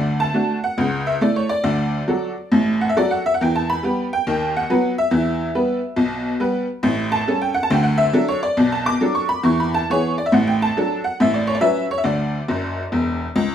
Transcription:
Already playing: D2 D3 D5
0.20 A5
0.34 A3 D4 F#4
0.64 F#5
0.78 C#2 C#3
1.07 E5
1.21 A3 E4 A4 D5
1.36 C#5
1.49 D5
1.64 D2 D3
2.08 F#3 F#4 A4
2.52 A1 A2
2.81 F#5
2.89 E5
2.97 F#3 F#4 A4 D5
3.11 F#5
3.26 E5
3.34 F#5
3.41 E2 E3 G5
3.55 A5
3.70 B5
3.83 G3 B3 G4
4.13 G5
4.27 D#2 D#3
4.57 F#5
4.70 F#3 B3 B4
4.98 E5
5.11 E2 E3
5.55 G3 B3 B4
5.96 B1 B2
6.40 G3 B3 B4
6.83 A1 A2
7.12 A5
7.27 G3 C#4 A4
7.42 G5
7.54 F#5
7.63 A5
7.70 D2 D3 G5
7.83 F#5
7.98 E5
8.13 F#3 D4 A4
8.28 C#5
8.43 D5
8.57 B1 B2
8.72 A5
8.86 D6
9.01 F#3 D4 A4
9.15 C#6
9.29 B5
9.43 E2 E3 C#6
9.60 B5
9.74 A5
9.90 E3 B3 G#4 C#5
10.18 D5
10.26 E5
10.32 A1 A2 F#5
10.47 G5
10.62 A5
10.77 F#3 D4 A4
11.04 F#5
11.20 A1 A2 E5
11.34 D5
11.47 C#5
11.55 D5
11.61 F#3 C#4 B4 E5
11.91 C#5
11.98 E5
12.04 D2 D3 D5
12.48 F#1 F#2
12.92 E1 E2
13.36 C#2

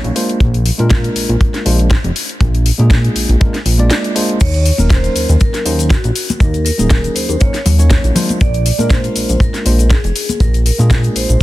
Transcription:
Already playing: F#3 A#3 C#4 D#4 C#5
0.04 A#1, closed hi-hat
0.15 G#3 A#3 D4 F4 C5, open hi-hat
0.29 closed hi-hat
0.40 A#1, kick, closed hi-hat
0.54 closed hi-hat
0.66 open hi-hat
0.78 A#2 G#3 A#3 D4 F4 A#4, closed hi-hat
0.90 kick, snare, closed hi-hat
1.04 closed hi-hat
1.16 A#1, open hi-hat
1.29 A#1, closed hi-hat
1.41 kick, closed hi-hat
1.54 snare, closed hi-hat
1.65 A#1 G#3 A#3 D4 F4 C5, open hi-hat
1.79 closed hi-hat
1.91 kick, snare, closed hi-hat
2.04 F1, closed hi-hat
2.16 open hi-hat
2.29 closed hi-hat
2.41 A#1, kick, closed hi-hat
2.55 closed hi-hat
2.66 open hi-hat
2.78 A#2 G#3 A#3 D4 F4 G#4, closed hi-hat
2.90 kick, snare, closed hi-hat
3.04 closed hi-hat
3.16 A#1, open hi-hat
3.29 A#1, closed hi-hat
3.40 G#3 A#3 D4 F4 A#4, kick, closed hi-hat
3.54 snare, closed hi-hat
3.66 A#1, open hi-hat
3.79 G#3 A#3 D4 F4 D5, closed hi-hat
3.90 snare, closed hi-hat
4.04 closed hi-hat
4.15 G#3 A#3 D4 F4 C5, open hi-hat
4.29 closed hi-hat
4.40 D#2 C#5, kick, closed hi-hat, crash, cabasa, shaker
4.54 closed hi-hat, shaker
4.66 open hi-hat, cabasa
4.78 D#1 F#3 A#3 C#4 D#4 A#4, closed hi-hat, high conga, cabasa, shaker
4.90 C5, kick, snare, closed hi-hat, cabasa, shaker
5.04 closed hi-hat, shaker
5.16 D#2, open hi-hat, cabasa
5.29 D#2, closed hi-hat, cabasa, shaker
5.40 A#4, kick, closed hi-hat, cabasa, shaker
5.54 snare, closed hi-hat, shaker
5.65 D#2 F#3 A#3 C#4 D#4 C5, open hi-hat, cabasa
5.79 closed hi-hat, cabasa, shaker
5.90 F#4, kick, snare, closed hi-hat, cabasa, shaker
6.04 A#1, closed hi-hat, shaker
6.16 open hi-hat, cabasa
6.29 closed hi-hat, high conga, cabasa, shaker
6.40 D#2 A#4, kick, closed hi-hat, cabasa, shaker
6.54 closed hi-hat, shaker
6.65 A#4, open hi-hat, cabasa
6.78 D#1 F#3 A#3 C#4 D#4 G#4, closed hi-hat, high conga, cabasa, shaker
6.90 kick, snare, closed hi-hat, cabasa, shaker
7.04 closed hi-hat, shaker
7.15 D#2 C5, open hi-hat, cabasa
7.29 D#2, closed hi-hat, cabasa, shaker
7.40 F#3 A#3 C#4 D#4 A#4 C#5, kick, closed hi-hat, cabasa, shaker
7.54 snare, closed hi-hat, shaker
7.66 D#2, open hi-hat, low conga, cabasa
7.79 F#3 A#3 C#4 D#4 C#5, closed hi-hat, cabasa, shaker
7.90 kick, snare, closed hi-hat, cabasa, shaker
8.04 A#1, closed hi-hat, shaker
8.15 G#3 A#3 D4 F4 C5, open hi-hat, low conga, cabasa
8.29 closed hi-hat, high conga, cabasa, shaker
8.41 A#1 D5, kick, closed hi-hat, cabasa, shaker
8.54 closed hi-hat, shaker
8.66 open hi-hat, cabasa
8.78 A#2 G#3 A#3 D4 F4 A#4, closed hi-hat, high conga, cabasa, shaker
8.90 C5, kick, snare, closed hi-hat, cabasa, shaker
9.04 closed hi-hat, shaker
9.16 A#1, open hi-hat, cabasa
9.29 A#1, closed hi-hat, cabasa, shaker
9.40 A#4, kick, closed hi-hat, cabasa, shaker
9.54 snare, closed hi-hat, shaker
9.65 A#1 G#3 A#3 D4 F4 C5, open hi-hat, cabasa
9.79 closed hi-hat, cabasa, shaker
9.90 G#4, kick, snare, closed hi-hat, cabasa, shaker
10.04 F1, closed hi-hat, shaker
10.16 open hi-hat, cabasa
10.29 closed hi-hat, high conga, cabasa, shaker
10.40 A#1 A#4, kick, closed hi-hat, cabasa, shaker
10.54 closed hi-hat, shaker
10.66 A#4, open hi-hat, cabasa
10.78 A#2 G#3 A#3 D4 F4 G#4, closed hi-hat, high conga, cabasa, shaker
10.91 kick, snare, closed hi-hat, cabasa, shaker
11.04 closed hi-hat, shaker
11.16 A#1 C5, open hi-hat, cabasa
11.29 A#1, closed hi-hat, cabasa, shaker

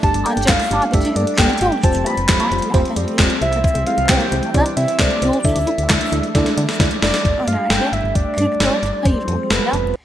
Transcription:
Already playing: D4
0.03 G1 G3 A3 D4 G4 A4 D5 A5, kick, closed hi-hat
0.14 G1, closed hi-hat
0.26 D4 G4 A4 D5 G5, closed hi-hat
0.37 G1, closed hi-hat
0.48 G1 D4 G4 A4 F5, kick, snare, clap, closed hi-hat
0.60 closed hi-hat
0.71 G1 D4 G4 A4 D5, closed hi-hat
0.82 closed hi-hat
0.93 G1 D4 G4 A4 D5 E5, kick, closed hi-hat
1.05 closed hi-hat
1.16 G2 D4 G4 A4 D5, closed hi-hat
1.27 closed hi-hat
1.38 G1 D4 G4 A4 D5 G5, kick, snare, clap, closed hi-hat
1.49 closed hi-hat
1.61 G1 D4 G4 A4 D5, closed hi-hat
1.72 closed hi-hat
1.84 F1 F3 C4 F4 G4 C5 A5, kick, closed hi-hat
1.95 F1, closed hi-hat
2.06 C4 F4 G4 C5 B5, closed hi-hat
2.17 F1, closed hi-hat
2.29 F1 C4 F4 G4 C5, kick, snare, clap, closed hi-hat
2.40 closed hi-hat
2.51 F1 C4 F4 G4 C5, closed hi-hat
2.62 closed hi-hat
2.74 F1 C4 F4 G4 C5, kick, closed hi-hat
2.85 closed hi-hat
2.96 F2 C4 F4 G4 D5, closed hi-hat
3.08 closed hi-hat
3.19 F1 C4 F4 G4 D5, kick, snare, clap, closed hi-hat
3.30 closed hi-hat
3.41 C2 E3 G3 C4 E4 G4 C5 E5, closed hi-hat
3.53 closed hi-hat
3.64 kick, closed hi-hat
3.75 C2, closed hi-hat
3.87 C4 E4 G4 C5 F5, closed hi-hat
3.98 C2, closed hi-hat
4.09 C2 C4 E4 G4 C5 G5, kick, snare, clap, closed hi-hat
4.20 closed hi-hat
4.32 C2 C4 E4 G4 C5, closed hi-hat
4.43 closed hi-hat
4.54 C2 C4 E4 G4 C5 D5, kick, closed hi-hat
4.66 closed hi-hat
4.77 C3 C4 E4 G4 C5 E5, closed hi-hat
4.88 closed hi-hat
4.99 C2 C4 E4 G4 C5 D5, kick, snare, clap, closed hi-hat
5.10 closed hi-hat
5.22 C2 C4 E4 G4 C5, closed hi-hat
5.33 closed hi-hat
5.44 D2 A3 D4 E4 A4 D5 E5, kick, closed hi-hat
5.56 D2, closed hi-hat
5.67 D4 E4 A4 D5, closed hi-hat
5.78 D2, closed hi-hat
5.89 D2 D4 E4 A4 D5, kick, snare, clap, closed hi-hat
6.01 closed hi-hat
6.12 D2 D4 E4 A4 D5, closed hi-hat
6.23 closed hi-hat
6.35 D2 D4 E4 A4 D5, kick, snare, closed hi-hat
6.46 snare, closed hi-hat
6.57 D3 D4 E4 A4 D5, closed hi-hat
6.69 snare, closed hi-hat
6.80 D2 D4 E4 A4 D5 E5, kick, snare, closed hi-hat
6.91 closed hi-hat
7.02 F1 D4 E4 A4 D5 A5, snare, closed hi-hat
7.14 snare, closed hi-hat
7.25 G1 G3 A3 D4 D5, kick, closed hi-hat
7.48 G2 F5, closed hi-hat
7.70 G1 G5, snare, closed hi-hat
7.92 G1 E5, closed hi-hat
8.04 G1
8.15 G1 D5, kick, closed hi-hat
8.38 G2, closed hi-hat
8.60 G1, snare, closed hi-hat
8.83 G1, closed hi-hat
9.05 F1 F3 C4 C5, kick, closed hi-hat
9.28 F2, closed hi-hat
9.50 F1 B4, snare, closed hi-hat
9.73 F1 B4, closed hi-hat
9.84 F1

